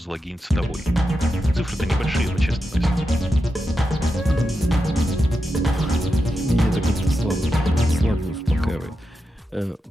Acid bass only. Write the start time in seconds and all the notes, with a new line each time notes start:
0.51 D#2
0.62 A#2
0.86 D#2
1.09 D#3
1.21 D#2
1.33 F#2
1.44 D#2
1.56 A#2
1.80 D#2
2.03 D#3
2.15 D#2
2.27 F#2
2.38 D#2
2.50 A#2
2.74 D#2
2.97 D#3
3.08 D#2
3.20 F#2
3.32 D#2
3.44 A#2
3.67 D#2
3.91 D#3
4.02 D#2
4.14 F#2
4.26 D#2
4.37 A#2
4.61 D#2
4.84 D#3
4.96 D#2
5.08 F#2
5.19 D#2
5.31 A#2
5.55 D#2
5.78 D#3
5.90 D#2
6.02 F#2
6.13 D#2
6.25 A#2
6.49 D#2
6.72 D#3
6.83 D#2
6.95 F#2
7.07 D#2
7.19 A#2
7.42 D#2
7.54 D#3
7.66 F#3
7.77 A#2
7.89 D#1
8.01 D#2
8.47 D#2